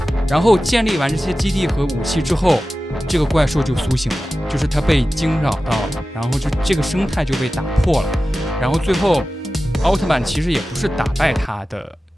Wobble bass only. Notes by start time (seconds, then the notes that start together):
0.08 F1
0.28 F1
1.09 F1
1.90 F1
2.30 F1
2.90 F1
3.10 F1
3.30 G#1
3.51 G#1
4.31 G#1
5.12 G#1
5.52 G#1
5.72 F#1
5.92 G#1
6.43 G#1
6.53 G#1
6.73 G#1
7.53 G#1
8.34 G#1
8.74 G#1
8.94 G#1
9.14 G#1
9.75 F1
9.95 F1
10.75 F1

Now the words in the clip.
然后建立完这些基地和武器之后，这个怪兽就苏醒了，就是它被惊扰到了，然后就这个生态就被打破了，然后最后。奥特曼其实也不是打败他的